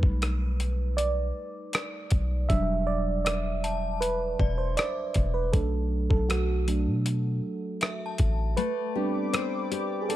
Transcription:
Already playing: fm electric piano G3 A3 D#4 B4, downlifter
0.03 808-style bass B1, kick
0.22 cross-stick, closed hi-hat
0.60 closed hi-hat
0.97 fm electric piano D5, closed hi-hat
1.73 cross-stick, closed hi-hat
2.11 808-style bass B1, kick, closed hi-hat
2.49 808-style bass E1, fm electric piano F#3 G3 D4 E5, kick, closed hi-hat
2.87 fm electric piano D5
3.25 fm electric piano D5, cross-stick, closed hi-hat
3.64 synth bell A5, closed hi-hat
4.01 fm electric piano B4, closed hi-hat
4.39 808-style bass E1, synth bell D5, kick
4.58 fm electric piano C5
4.77 fm electric piano D5, cross-stick, closed hi-hat
5.14 808-style bass E1, kick, closed hi-hat
5.34 fm electric piano B4
5.53 808-style bass B1, fm electric piano F#3 A3 D4 A4, kick, closed hi-hat
6.10 808-style bass B1, fm electric piano A4, kick
6.29 fm electric piano F#4, cross-stick, closed hi-hat
6.68 fm electric piano F#3 A3 D4, closed hi-hat
6.87 808-style bass B2
7.06 closed hi-hat
7.81 synth bell E5, cross-stick, closed hi-hat
8.06 synth bell A5
8.18 808-style bass A1, kick, closed hi-hat
8.57 nylon-string guitar A3, fm electric piano B4, analog synth pad D5 G5 B5 D6, closed hi-hat
8.95 fm electric piano G3 B3 C4 D4, nylon-string guitar G4
9.33 nylon-string guitar C5, cross-stick, closed hi-hat
9.71 nylon-string guitar G4, closed hi-hat
10.02 fm electric piano G#4
10.09 nylon-string guitar D4, fm electric piano A4, closed hi-hat

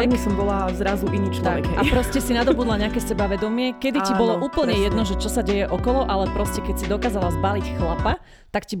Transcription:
Already playing: felt piano B2 F#3 B3 C#4, guzheng A3 D4 E4 G4 A4 D5 E5 G5, glass harmonica B3 F#4 C#5
0.11 808-style bass B1, felt piano B2, guzheng E4 E5, closed hi-hat
0.21 closed hi-hat
0.30 808-style bass B1, guzheng F#4 F#5, closed hi-hat
0.40 808-style bass B1, closed hi-hat
0.49 felt piano F#3, closed hi-hat
0.59 closed hi-hat
0.69 felt piano B3, snare, clap, closed hi-hat
0.88 felt piano C#4, snare, clap, closed hi-hat
0.98 closed hi-hat
1.07 808-style bass F#2, felt piano B3, guzheng E4 E5, closed hi-hat
1.17 closed hi-hat
1.26 felt piano F#3, closed hi-hat
1.36 closed hi-hat
1.45 808-style bass C#2, guzheng D4 D5, closed hi-hat
1.56 808-style bass F#2
1.65 808-style bass G1, felt piano G2, glass harmonica G3 D5, guzheng E4 E5, kick, closed hi-hat
1.75 closed hi-hat
1.84 808-style bass G1, guzheng F#4 F#5, kick, closed hi-hat
1.94 808-style bass G1, kick, closed hi-hat
2.03 felt piano G3, closed hi-hat
2.13 closed hi-hat
2.22 felt piano B3, closed hi-hat
2.32 808-style bass B1
2.41 felt piano D4, snare, clap, closed hi-hat
2.52 closed hi-hat
2.60 felt piano B3, guzheng G4 G5, closed hi-hat
2.71 808-style bass G1, kick, closed hi-hat
2.79 felt piano G3, guzheng A3 A4, closed hi-hat
2.90 closed hi-hat
2.99 closed hi-hat
3.18 guzheng E4 E5, kick, snare
3.38 guzheng F#4 F#5
4.15 guzheng E4 E5
4.53 guzheng D4 D5
4.72 808-style bass B1, glass harmonica B3 D4 F#4 C#5, guzheng E4 E5, kick
4.91 808-style bass B1, guzheng F#4 F#5, kick
5.02 808-style bass B1, kick
5.49 snare, clap
5.68 guzheng G4 G5
5.79 808-style bass B1, kick
5.88 guzheng A3 A4
6.26 808-style bass B1, guzheng E4 E5, kick
6.45 808-style bass B1, guzheng F#4 F#5, kick
6.55 808-style bass B1, kick
6.84 snare, clap
7.03 snare, clap
7.22 808-style bass F#2, guzheng E4 E5, kick
7.61 808-style bass C#2, guzheng D4 D5
7.71 808-style bass F#2
7.80 808-style bass G1, glass harmonica G3 D5, guzheng E4 E5, kick
7.99 808-style bass G1, guzheng F#4 F#5, kick
8.09 808-style bass G1, kick

